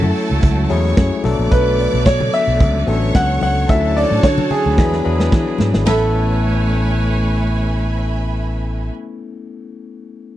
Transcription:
Already playing: F#2 F#3 A3 C#4 E4 F#4 A4 F#5 A5
0.03 high conga, low conga
0.15 open hi-hat
0.30 C#2, high conga
0.42 C#2, kick, closed hi-hat, low conga
0.69 E2 F#3 G#3 C#4 E4 G#4 C#5 C#6, open hi-hat, muted conga
0.76 A3
0.97 F#2, kick, snare, closed hi-hat, high conga
1.23 B1 D3 F#3 A3 B3 D4 A4 D5 D6, snare, open hi-hat, muted conga, high conga
1.39 A#1
1.51 B1 B4, kick, closed hi-hat, muted conga
1.78 open hi-hat, muted conga
1.94 B1, high conga
2.06 B2 C#5, kick, snare, closed hi-hat, muted conga
2.20 high conga, low conga
2.33 E5, open hi-hat
2.48 B1, high conga
2.60 C#2, kick, closed hi-hat, muted conga, low conga
2.87 A1 F#3 B3 C#4 D4 A4 C#5 C#6, open hi-hat, muted conga
3.15 C#2 F#5, kick, snare, closed hi-hat, muted conga, high conga
3.41 C#2 F#5, open hi-hat, muted conga, high conga
3.68 D2 D3 F3 C#4 D4 E4 F#4 A4 C#5 E5 A5, kick, closed hi-hat, muted conga
3.75 F#3
3.97 D5, open hi-hat
4.11 A2, high conga
4.23 D3 C#5, kick, snare, closed hi-hat
4.38 high conga, low conga
4.50 G#4, open hi-hat, muted conga, low conga
4.65 D2, high conga
4.77 E2 E3 F#3 B3 D4 E4 G#4 B4 B5, kick, snare, low conga
4.93 snare
5.04 E2 F#3 B3 D4 E4 G#4, muted conga
5.20 snare
5.32 E3, kick, snare, muted conga, high conga
5.58 G#2, snare, muted conga, high conga
5.74 G#1, snare
5.84 A1 A3 B3 C#4 A4 B4 C#5 E5 G#5 B5, snare, ride bell, high conga
5.89 E4 A4

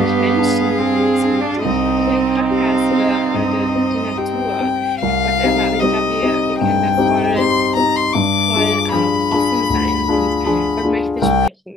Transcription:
Already playing: G2 B3 G4 F5
0.39 D4 G#4
0.79 C4 G#4
1.23 D4
1.41 D4
1.62 C2 C4 D#4 D#5
2.07 C4
2.48 G4 F5
2.91 C4
3.34 G2 D#5
3.75 C4
4.17 G4 G5
4.60 C4
4.99 C2 F5
5.43 C4 D#4 G4
5.80 G3 C4 D#4 G4 D#5
6.22 C4 D#4 G4
6.59 G2 G5
6.97 C4 D#4 G4
7.35 G3 C4 D#4 G4 C6
7.76 C4 D#4 G4 A#5
7.96 C6
8.13 G2 D6
8.55 D4 F4 G#4
8.92 F3 D4 F4 G#4 B5
9.31 D4 F4 G#4
9.70 D2
10.08 D4 F4 G#4
10.45 F3 D4 F4 G#4
10.83 D4 F4 G#4
11.22 C2 G5

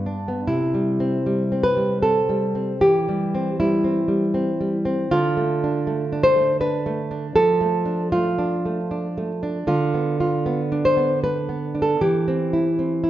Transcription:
Already playing: G2 B3
0.06 D4
0.28 B3
0.47 C3 E4
0.74 G3
1.00 C4
1.26 G3
1.52 C4
1.63 B4
1.77 G3
2.02 C4 A4
2.29 G3
2.55 C4
2.81 E3 G4
3.09 G3
3.35 C4
3.60 G3 E4
3.84 C4
4.08 G3
4.34 C4
4.61 G3
4.85 C4
5.11 D3 F4
5.37 A3
5.64 D4
5.87 A3
6.12 D4
6.23 C5
6.36 A3
6.60 D4 B4
6.86 A3
7.11 D4
7.36 F3 A4
7.61 A3
7.85 D4
8.12 A3 F4
8.38 D4
8.66 A3
8.91 D4
9.18 A3
9.43 D4
9.67 D3 F4
9.94 B3
10.20 F4
10.46 B3
10.72 D4
10.85 C5
10.97 B3
11.24 D4 B4
11.49 B3
11.75 D4
11.82 A4
12.01 E3 G4
12.28 C4
12.53 E4
12.79 C4
13.04 E4

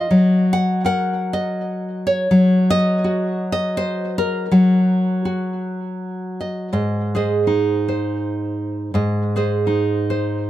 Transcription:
Already playing: D#5
0.11 F#3
0.53 F#5
0.85 A#4 F#5
1.33 D#5
2.07 C#5
2.31 F#3
2.70 D#5
3.04 F#4
3.52 D#5
3.77 C5
4.18 A#4
4.51 F#3 F#4
5.25 F#4
6.41 D#5
6.73 G#2 D#5
7.15 G#4 C5 D#5
7.47 D#4
7.88 C5
8.94 G#2 D#5
9.36 G#4 C5 D#5
9.67 D#4
10.10 C5

